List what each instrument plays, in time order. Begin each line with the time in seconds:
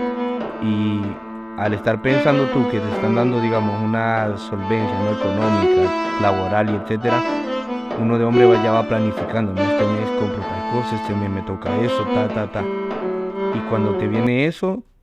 Already playing: hurdy-gurdy A2, viola da gamba B3
0.16 viola da gamba B3, frame drum
0.38 viola da gamba A3, frame drum
0.61 frame drum
0.82 frame drum
1.03 frame drum
1.65 hurdy-gurdy A2, frame drum
2.08 viola da gamba D4, violin D5, frame drum
2.28 viola da gamba C4, violin C5, frame drum
2.44 violin C5
2.52 viola da gamba B3, violin B4
2.70 viola da gamba A3, frame drum
2.92 viola da gamba G3, violin G4, frame drum
3.16 viola da gamba F#3
3.34 viola da gamba A3, violin A4, frame drum
3.55 frame drum
3.96 frame drum
4.17 frame drum
4.59 viola da gamba A3, violin A4, frame drum
4.80 viola da gamba B3, frame drum
5.00 viola da gamba C4, violin C5
5.21 viola da gamba D4, violin D5, frame drum
5.40 viola da gamba E4, violin E5, frame drum
5.62 viola da gamba F#4, violin F#5
5.82 viola da gamba E4, violin E5
6.05 frame drum
6.26 violin F#5, frame drum
6.47 frame drum
6.67 hurdy-gurdy A2, frame drum
7.01 violin F#5
7.08 viola da gamba E4, violin E5, frame drum
7.25 viola da gamba D4 E4
7.29 frame drum
7.47 viola da gamba C4, violin C5
7.68 viola da gamba B3, violin B4, frame drum
7.91 frame drum
8.32 viola da gamba F#4, violin F#5, frame drum
8.53 viola da gamba E4, frame drum
8.74 viola da gamba D4, violin D5
8.95 viola da gamba C4, violin C5, frame drum
9.17 frame drum
9.57 viola da gamba D4, violin D5, frame drum
9.78 viola da gamba C4, violin C5, frame drum
10.00 viola da gamba B3, violin B4
10.21 frame drum
10.30 viola da gamba A3
10.41 viola da gamba A3, violin A4, frame drum
10.63 frame drum
11.05 frame drum
11.26 frame drum
11.46 frame drum
11.66 hurdy-gurdy A2, viola da gamba B3, frame drum
11.86 viola da gamba C4, frame drum
12.08 viola da gamba B3
12.28 viola da gamba A3, frame drum
12.48 viola da gamba A3
12.59 viola da gamba G3
12.91 viola da gamba A3, frame drum
13.02 viola da gamba F#3
13.12 frame drum
13.33 viola da gamba G3
13.52 viola da gamba A3, frame drum
13.74 viola da gamba G3
13.94 viola da gamba F#3
14.13 viola da gamba B3, frame drum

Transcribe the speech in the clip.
Y al estar pensando tú que te están dando, digamos, una solvencia no económica, laboral y etcétera, uno de hombre ya va planificando, ¿no? Este mes compro tal cosa, este mes me toca eso, ta, ta, ta. Y cuando te viene eso,